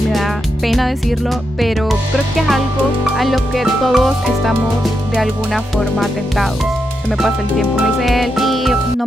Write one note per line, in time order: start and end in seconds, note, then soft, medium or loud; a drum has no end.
0.00 0.41 D2 medium
0.00 0.40 F#3 soft
0.00 0.40 D4 soft
0.00 0.41 E4 medium
0.00 snare soft
0.00 closed hi-hat soft
0.15 snare loud
0.15 clap medium
0.29 closed hi-hat soft
0.44 0.99 D2 medium
0.44 kick medium
0.44 closed hi-hat medium
0.59 closed hi-hat soft
0.73 kick medium
0.73 clap medium
0.73 closed hi-hat medium
1.03 1.87 D2 medium
1.03 kick medium
1.03 closed hi-hat medium
1.17 closed hi-hat soft
1.32 clap medium
1.32 high tom medium
1.61 mid tom medium
1.77 floor tom medium
1.90 2.32 G1 loud
1.90 2.46 D5 medium
1.90 2.51 B5 medium
1.90 kick loud
1.90 crash medium
1.90 downlifter medium
2.06 ride soft
2.21 ride medium
2.35 3.93 G1 medium
2.35 snare soft
2.35 ride soft
2.48 3.05 G5 medium
2.48 3.05 D6 medium
2.48 snare loud
2.48 ride medium
2.79 3.18 D3 medium
2.79 3.18 G3 medium
2.79 3.19 B3 medium
2.79 ride medium
2.94 ride soft
3.06 3.64 G5 medium
3.06 3.68 D6 loud
3.06 ride medium
3.38 kick medium
3.38 ride medium
3.52 ride soft
3.65 3.95 G5 medium
3.65 3.96 E6 loud
3.65 snare loud
3.65 ride medium
3.94 4.24 F#1 medium
3.94 4.24 F#5 medium
3.94 4.26 D6 loud
3.94 kick medium
3.94 open hi-hat medium
3.94 ride medium
4.11 ride soft
4.24 4.67 G1 loud
4.24 4.52 D3 medium
4.24 4.53 G3 medium
4.24 4.65 B3 medium
4.24 5.40 D5 medium
4.24 5.39 B5 medium
4.24 hi-hat pedal medium
4.24 ride medium
4.56 ride medium
4.70 6.28 G1 loud
4.70 snare soft
4.70 ride soft
4.85 snare loud
4.85 ride medium
4.99 ride soft
5.14 ride medium
5.29 ride soft
5.44 ride medium
5.58 ride soft
5.73 5.99 D3 medium
5.73 6.00 G3 soft
5.73 6.00 B3 medium
5.73 kick medium
5.73 ride medium
5.87 ride soft
6.02 snare loud
6.02 ride medium
6.32 6.59 B1 medium
6.32 kick medium
6.32 open hi-hat medium
6.32 ride medium
6.46 ride soft
6.60 7.02 C2 loud
6.60 7.16 E5 medium
6.60 7.21 C6 medium
6.60 kick loud
6.60 hi-hat pedal medium
6.60 ride medium
6.76 ride soft
6.91 ride medium
7.05 8.63 C2 medium
7.05 ride soft
7.18 7.75 G5 medium
7.18 7.76 E6 loud
7.18 snare loud
7.18 ride medium
7.34 ride soft
7.49 7.88 E3 medium
7.49 7.88 G3 medium
7.49 7.88 C4 medium
7.49 ride medium
7.64 ride soft
7.78 8.34 G5 medium
7.78 8.33 E6 loud
7.78 ride medium
7.93 ride soft
8.08 kick medium
8.08 ride medium
8.22 ride soft
8.36 8.45 G5 medium
8.36 8.43 E6 loud
8.36 snare loud
8.36 ride medium
8.52 ride soft
8.65 8.94 B1 medium
8.65 8.94 G5 medium
8.65 8.94 E6 loud
8.65 kick medium
8.65 open hi-hat medium
8.65 ride medium
8.81 ride soft